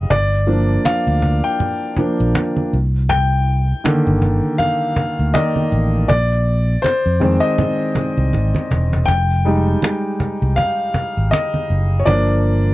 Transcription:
Already playing: D#5 F5
0.10 G1 D5, cajon bass, muted conga
0.33 cajon slap
0.47 F3 A#3 D4, cajon slap
0.69 cajon slap
0.85 F5, muted fingered electric bass stroke, cajon slap, high conga
1.07 D2, cajon slap
1.22 cajon bass
1.43 G5, cajon slap
1.59 cajon slap, muted conga, low conga
1.81 cajon slap
1.97 F3 A#3 D4, muted fingered electric bass stroke, cajon bass
2.19 A#1, cajon slap
2.35 cajon slap, high conga
2.57 high conga
2.73 C2
2.94 cajon slap
3.09 G5, cajon bass, muted conga
3.31 cajon slap
3.47 cajon slap
3.69 cajon slap
3.84 D3 D#3 A#3, muted fingered electric bass stroke, cajon slap, high conga
4.06 G1, cajon slap
4.22 cajon bass
4.43 cajon slap
4.58 F5, cajon bass, muted conga
4.82 cajon slap
4.96 muted fingered electric bass stroke, cajon bass
5.19 D2, cajon slap
5.34 D#3 A#3 D5 D#5, cajon slap, high conga
5.56 high conga
5.72 A1
5.95 cajon slap
6.08 A#1 D5, cajon bass, muted conga
6.31 cajon slap
6.47 cajon slap
6.69 cajon slap
6.82 C5, muted fingered electric bass stroke, cajon slap, high conga
7.06 F2, cajon slap
7.20 D#3 G#3 C4, cajon bass
7.40 D#5, cajon slap
7.58 cajon bass, muted conga, low conga
7.81 cajon slap
7.95 muted fingered electric bass stroke, cajon bass, muted conga, low conga
8.17 C2, cajon slap
8.33 G#1, cajon slap, high conga
8.55 cajon slap, high conga
8.71 E1, cajon bass
8.93 cajon bass
9.06 F1 G5, cajon bass, muted conga
9.30 cajon slap
9.45 G3 G#3 D#4, cajon slap
9.68 cajon slap
9.82 cajon slap, high conga
10.05 cajon slap
10.20 muted fingered electric bass stroke, cajon bass
10.42 C2, cajon slap
10.56 F5, cajon bass, muted conga
10.80 cajon slap
10.94 muted fingered electric bass stroke, cajon bass, muted conga
11.17 G#1, cajon slap
11.31 D#5, cajon slap, high conga
11.54 cajon slap, high conga
11.70 F#1
11.92 cajon slap
12.00 C#5
12.05 G1 F3 A#3 D4 D5, cajon bass, muted conga
12.29 cajon slap
12.45 cajon slap
12.66 cajon slap

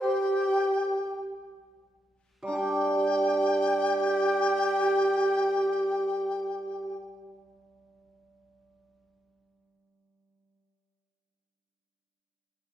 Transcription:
Already playing: G5
0.01 G4
2.43 G3 A#5
2.48 D4
2.53 G4 G5
2.57 G4

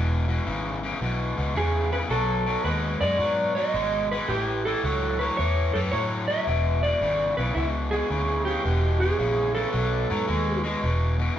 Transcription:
Already playing: E1 E2 B2
0.28 E2 B2
0.46 G#1 E2 C#3
0.83 E2 C#3
1.01 B1 E2 B2
1.37 C#2 E2 B2
1.55 E2 C#3 G#4
1.92 E2 C#3 B4
2.10 B1 B2 F#3 A4
2.47 B2 F#3
2.64 D#2 B2 G#3 B4
3.01 F#2 B2 G#3 D5
3.19 G#2 B2 F#3
3.55 B2 F#3 D#5
3.74 G#1 B2 G#3
4.11 B2 G#3 B4
4.28 A1 A2 E3 G4
4.65 A2 E3 A4
4.84 C#2 A2 F#3
5.19 A2 F#3 B4
5.37 E2 A2 E3 C#5
5.73 F#2 A2 E3 A4
5.92 A2 F#3 C#5
6.28 A2 F#3 E5
6.47 E1 E2 B2
6.83 E2 B2 D5
7.01 G#1 E2 C#3
7.37 B1 E2 C#3 B4
7.55 C#2 E2 B2 E4
7.91 E2 B2 G#4
8.10 D2 E2 C#3
8.45 E2 C#3 G4
8.65 E1 E2 B2
9.00 E2 B2 G#4
9.19 A#1 E2 C#3
9.55 E2 C#3 A4
9.72 B1 B2 F#3
10.10 G#2 B2 F#3
10.27 D#2 B2 G#3
10.64 B2 G#3
10.82 E1 E2 B2
11.19 E2 B2

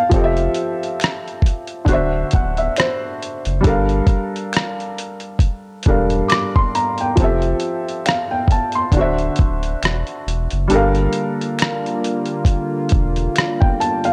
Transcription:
Already playing: F5 G5 A5
0.10 F1 F3 C4 G4, kick, closed hi-hat
0.16 A4 D#5
0.24 E5
0.37 closed hi-hat
0.54 closed hi-hat
0.83 closed hi-hat
1.00 finger snap, closed hi-hat
1.04 cross-stick
1.28 closed hi-hat
1.42 kick, closed hi-hat
1.67 closed hi-hat
1.85 D1 D3 D4, kick, closed hi-hat
1.89 F#4 C5
1.93 E5
2.31 D1 F#5, kick, closed hi-hat
2.57 E5, closed hi-hat
2.77 C5, finger snap, cross-stick, closed hi-hat
3.23 closed hi-hat
3.45 F#1, closed hi-hat
3.61 G3 D4, kick, closed hi-hat
3.65 G1 A4 A#4 F5
3.89 closed hi-hat
4.07 kick, closed hi-hat
4.36 closed hi-hat
4.53 finger snap, cross-stick, closed hi-hat
4.80 closed hi-hat
4.98 closed hi-hat
5.20 closed hi-hat
5.39 kick, closed hi-hat
5.83 E1 G3 D4, kick, closed hi-hat
5.88 A4 A#4 F5
6.10 closed hi-hat
6.28 D6, finger snap, cross-stick, closed hi-hat
6.56 C6, kick
6.75 A#5, closed hi-hat
6.98 G5, closed hi-hat
7.16 F1 F3 C4, kick, closed hi-hat
7.20 G4 A4 E5
7.42 closed hi-hat
7.60 closed hi-hat
7.88 closed hi-hat
8.06 F5, finger snap, cross-stick, closed hi-hat
8.31 G5
8.48 kick, closed hi-hat
8.52 A5
8.72 C6, closed hi-hat
8.92 D1 D3 D4, kick, closed hi-hat
8.97 F#4 C5 E5
9.18 closed hi-hat
9.36 D1, kick, closed hi-hat
9.63 closed hi-hat
9.83 E1, finger snap, cross-stick, closed hi-hat
10.07 closed hi-hat
10.27 E1, closed hi-hat
10.50 F#1, closed hi-hat
10.68 G1 D3 G3 A#3 D4 F4, closed hi-hat
10.72 A4 A#4 F5
10.95 closed hi-hat
11.13 closed hi-hat
11.41 closed hi-hat
11.59 finger snap, cross-stick, closed hi-hat
11.86 closed hi-hat
12.04 closed hi-hat
12.26 closed hi-hat
12.45 kick, closed hi-hat
12.89 E1, kick, closed hi-hat
13.16 closed hi-hat
13.36 finger snap, cross-stick, closed hi-hat
13.60 G5, kick
13.80 A5, closed hi-hat
14.04 F5, closed hi-hat

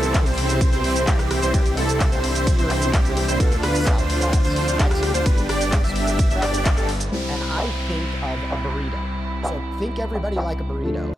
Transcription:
Already playing: C2 E3 G3 C4 E4 A4
0.03 closed hi-hat, shaker
0.14 kick, clap, closed hi-hat, ride, shaker
0.26 C2 C4 E4 C5, closed hi-hat, shaker
0.38 open hi-hat
0.49 closed hi-hat, shaker
0.61 kick, closed hi-hat, ride, shaker
0.72 C2 C4 E4 C5, closed hi-hat, shaker
0.84 open hi-hat
0.96 closed hi-hat, shaker
1.07 C2 C4 E4 G4, kick, clap, closed hi-hat, ride, shaker
1.19 cross-stick, closed hi-hat, shaker
1.31 cross-stick, open hi-hat
1.42 C2 C4 E4 C5, closed hi-hat, shaker
1.54 C2 C4 D4 E4 G4, kick, closed hi-hat, ride, shaker
1.66 closed hi-hat, shaker
1.77 C2 C4 E4 A4, open hi-hat
1.89 closed hi-hat, shaker
2.00 kick, clap, closed hi-hat, ride, shaker
2.12 C2 C4 E4 C5, closed hi-hat, shaker
2.24 open hi-hat
2.35 closed hi-hat, shaker
2.47 kick, closed hi-hat, ride, shaker
2.58 C2 C4 E4 C5, closed hi-hat, shaker
2.70 clap, open hi-hat
2.82 closed hi-hat, shaker
2.93 C2 C4 E4 G4, kick, clap, closed hi-hat, ride, shaker
3.05 closed hi-hat, shaker
3.17 open hi-hat
3.28 C2 C4 E4 C5, closed hi-hat, shaker
3.40 D2 F3 A3 D4 F4 A4, kick, closed hi-hat, ride, shaker
3.52 closed hi-hat, shaker
3.63 D2 D4 F4 B4, cross-stick, open hi-hat
3.75 closed hi-hat, shaker
3.86 kick, clap, closed hi-hat, ride, shaker
3.98 D2 D4 F4 C5, closed hi-hat, shaker
4.10 open hi-hat
4.21 closed hi-hat, shaker
4.33 kick, closed hi-hat, ride, shaker
4.45 D2 D4 F4 C5, closed hi-hat, shaker
4.56 open hi-hat
4.68 closed hi-hat, shaker
4.79 D2 D4 F4 G4, kick, clap, closed hi-hat, ride, shaker
4.91 cross-stick, closed hi-hat, shaker
5.03 cross-stick, open hi-hat
5.14 D2 D4 F4 C5, closed hi-hat, shaker
5.26 G1 G3 B3 D4 G4 B4, kick, closed hi-hat, ride, shaker
5.38 closed hi-hat, shaker
5.49 G1 D4 G4 D5, cross-stick, open hi-hat
5.61 open hi-hat, shaker
5.72 kick, clap, closed hi-hat, ride, shaker
5.84 G1 D4 G4 E5, closed hi-hat, shaker
5.96 open hi-hat
6.07 closed hi-hat, shaker
6.19 kick, closed hi-hat, ride, shaker
6.31 G1 D4 G4 E5, closed hi-hat, shaker
6.42 G1 D4 G4 D5, cross-stick, clap, open hi-hat
6.54 closed hi-hat, shaker
6.65 kick, clap, closed hi-hat, ride, shaker
6.77 G1 D4 G4 A4, closed hi-hat, shaker
6.89 open hi-hat
7.00 closed hi-hat, shaker
7.11 C2 G3 C4 E4 C5, downlifter
7.58 clap
8.51 clap
9.44 clap
10.14 clap
10.37 clap
10.83 D2 F3 A3 D4 A4

